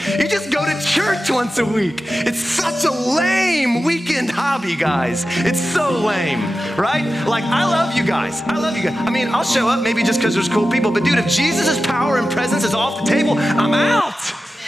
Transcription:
X:1
M:3/4
L:1/16
Q:1/4=117
K:Fdor
V:1 name="Felt piano"
d4 g4 f4 | B4 e4 d4 | c8 z4 | c' f c a f c C, a c' f c a |
b d B g d B D, g b d B g | b e B g e B B,, g b e B g | c' f c b f c F, b c' f c b | c' f c a f c C, a c' f c a |
b d B g d B D, g b d B g |]
V:2 name="Felt piano" clef=bass
G,,4 D,8 | E,,4 B,,8 | B,,4 F,8 | F,,4 [F,C]4 [F,C]4 |
G,,4 [D,B,]4 [D,B,]4 | E,,4 [G,B,]4 [G,B,]4 | B,,4 [B,C]4 [B,C]4 | F,,4 [A,C]4 [A,C]4 |
G,,4 [G,B,D]4 [G,B,D]4 |]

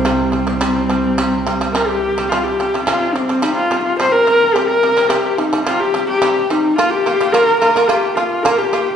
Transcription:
X:1
M:4/4
L:1/16
Q:1/4=107
K:none
V:1 name="Horsehead fiddle"
C12 _B G3 | F G3 F2 C2 _E F2 F c _B3 | G _B3 G2 _E2 F G2 G3 E2 | F G3 _B2 B2 G2 F2 B G3 |]
V:2 name="Shamisen" clef=bass
[C,G,]2 [C,G,] [C,G,] [C,G,]2 [C,G,]2 [C,G,]2 [C,G,] [C,G,] [C,G,]2 z [C,G,] | [C,G,]2 [C,G,] [C,G,] [C,G,]2 [C,G,] [C,G,] [C,G,]2 [C,G,]2 [C,G,]2 [C,G,]2 | [C,G,]2 [C,G,] [C,G,] [C,G,]2 [C,G,] [C,G,] [C,G,]2 [C,G,]2 [C,G,]2 [C,G,]2 | [_B,F]2 [B,F] [B,F] [B,F]2 [B,F] [B,F] [B,F]2 [B,F]2 [B,F]2 [B,F]2 |]
V:3 name="Double bass" clef=bass
C,,16 | z16 | z16 | z16 |]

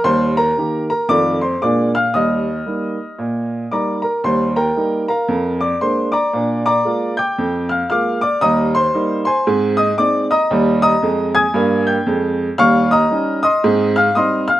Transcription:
X:1
M:4/4
L:1/8
Q:"Swing" 1/4=115
K:Eb
V:1 name="Upright piano"
[cc'] [Bb]2 [Bb] [dd'] [cc'] [dd'] [ff'] | [ee']6 [dbd'] [Bb] | [cc'] [Bgb]2 [Bfb]2 [dd'] [cc'] [dbd']- | [dbd'] [dbd']2 [gd'g']2 [ff'] [fd'f'] [dd'] |
[ebe'] [cc']2 [cac']2 [ee'] [dd'] [ebe']- | [ebe'] [ebe']2 [ae'a']2 [gg'] z2 | [f_d'f'] [ebe']2 [ec'e']2 [ff'] [ec'e'] [ff'] |]
V:2 name="Upright piano" clef=bass
[E,,G,]2 [E,G]2 [F,,E,=A,F]2 [B,,_A,B,DF]2 | [E,,G,]2 [G,B,E]2 B,,2 [G,B,E]2 | [E,,G,]2 [G,B,E]2 F,,2 [A,B,D]2 | [B,,D]2 [A,B,F]2 F,,2 [A,B,F]2 |
[E,,G,]2 [G,B,E]2 [A,,C]2 [A,CE]2 | [E,,G,]2 [F,,A,]2 [G,,B,]2 [F,,A,]2 | [E,,G,]2 [G,_DE]2 [A,,C]2 [G,CE]2 |]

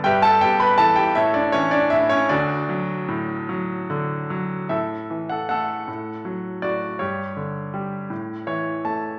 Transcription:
X:1
M:6/8
L:1/16
Q:3/8=53
K:D
V:1 name="Grand piano"
[GBeg] [Aa] [Gg] [Bb] [Aa] [Gg] [EAce] [Dd] [Cc] [Dd] [Ee] [Cc] | [DFAd]8 z4 | [Ae]3 [Af] [Af]6 [Fd]2 | [Gc]8- [Gc]2 z2 |]
V:2 name="Grand piano" clef=bass
G,,2 B,2 E,2 A,,2 E,2 A,,2 | D,,2 F,2 A,,2 F,2 D,2 F,2 | A,,2 E,2 A,2 A,,2 F,2 A,,2 | G,,2 D,2 G,2 A,,2 [E,c]2 [A,a]2 |]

